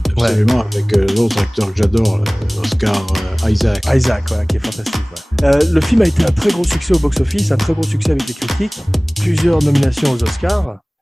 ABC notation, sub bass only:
X:1
M:4/4
L:1/16
Q:"Swing 16ths" 1/4=135
K:Ebdor
V:1 name="Sub bass" clef=bass
E,, z A,,6 z6 z G,, | E,, z A,,6 z3 E,, z E,,3 | B,,, z E,,6 z6 z D,, | B,,, z E,,6 z3 B,,, z B,,,3 |
E,, z A,,6 z6 z G,, | E,, z A,,6 z3 E,, z E,, D,, z |]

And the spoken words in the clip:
Ouais. absolument. Avec euh, l'autre acteur que j'adore, euh, Oscar euh, Isaac. Isaac, voilà, qui est fantastique. ouais. Le film a été un très gros succès au box-office, un très gros succès avec les critiques, plusieurs nominations aux Oscars,